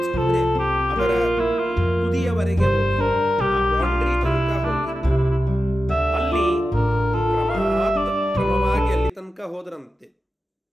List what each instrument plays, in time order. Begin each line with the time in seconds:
Already playing: nylon-string guitar F3 C4, cor anglais C5
0.13 upright bass C2, nylon-string guitar F3
0.18 cor anglais A4
0.55 nylon-string guitar C4
0.59 cor anglais G4
0.95 upright bass A#1, nylon-string guitar A#3, cor anglais F4
1.37 nylon-string guitar A#3, cor anglais E4
1.59 cor anglais F4
1.77 upright bass F2, nylon-string guitar A#3
2.17 nylon-string guitar A#3
2.57 upright bass G1, nylon-string guitar G3, cor anglais C5
2.98 nylon-string guitar D4, cor anglais A#4
3.38 upright bass B1, nylon-string guitar G3, cor anglais G4
3.79 nylon-string guitar D4, cor anglais F4
4.21 upright bass C2, nylon-string guitar C3, cor anglais E4
4.62 nylon-string guitar A3, cor anglais D4
4.87 cor anglais E4
4.94 cor anglais E4
5.02 upright bass C2, nylon-string guitar C3, cor anglais E4
5.10 cor anglais E4
5.17 cor anglais E4
5.23 cor anglais E4
5.30 cor anglais E4
5.47 nylon-string guitar G3
5.88 upright bass D2, nylon-string guitar D3, cor anglais E5
6.31 nylon-string guitar F4, cor anglais D5
6.72 upright bass A1, nylon-string guitar D3, cor anglais A#4
7.13 nylon-string guitar F4, cor anglais A4
7.50 cor anglais F5
7.54 upright bass G1, nylon-string guitar G3
7.58 cor anglais E5
7.95 nylon-string guitar D4, cor anglais D5
8.35 upright bass B1, nylon-string guitar G3, cor anglais B4
8.74 nylon-string guitar D4, cor anglais A4